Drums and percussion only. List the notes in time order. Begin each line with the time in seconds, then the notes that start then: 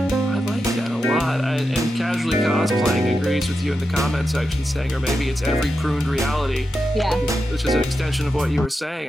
0.09 kick, ride
0.47 ride
0.64 kick, snare, hi-hat pedal, ride
1.03 ride
1.20 kick, ride
1.58 ride
1.76 kick, snare, hi-hat pedal, ride
2.14 ride
2.31 kick, ride
2.69 ride
2.85 kick, snare, hi-hat pedal, ride
3.24 ride
3.41 kick, ride
3.80 ride
3.96 kick, snare, hi-hat pedal, ride
4.35 ride
4.52 kick, ride
4.89 ride
5.06 kick, snare, hi-hat pedal, ride
5.45 ride
5.62 kick, ride
6.00 ride
6.18 kick, snare, hi-hat pedal, ride
6.56 ride
6.74 kick, ride
7.11 ride
7.28 kick, snare, hi-hat pedal, ride
7.66 ride
7.83 kick, ride
8.21 ride
8.38 hi-hat pedal
8.57 mid tom